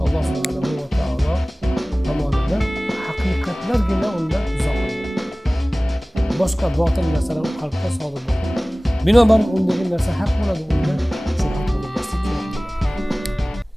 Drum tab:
HH |xxxx-xoxxxxx-xxx|xxxx-xoxxxxx-xxx|xxxx-xoxxxxx-xxx|xxxx-xoxxxxx-xxx|
SD |-o--o----o--o---|-o--o----o--o---|----o----o--o---|-o--o----o--o---|
BD |o-----o-o--o----|o-o-------o---o-|o-----o-o--o----|o-o-------o---o-|

HH |xxxx-xoxxxxx----|xxxx-xoxxxxx-xxx|
SD |-o--o----o--oooo|----o-------o---|
BD |o-----o-o--o----|o-o-------o---o-|